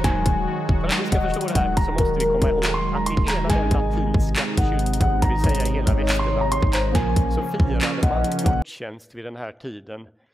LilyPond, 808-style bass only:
\new Staff \with { instrumentName = "808-style bass" } { \clef bass \time 4/4 \key ees \dorian \tempo 4 = 139 ees,,8 ees,,8 r8 ees,,8 r8 ees,,8 r8 ees,,8 | ees,,8 ees,,4 ees,,4.~ ees,,16 ees,,8. | aes,,8 aes,,4 aes,,8 r8 aes,,4 aes,,8 | aes,,8 aes,,4 aes,,4.~ aes,,16 aes,,8. |
bes,,8 bes,,8 r8 bes,,8 r8 bes,,8 r8 bes,,8 | }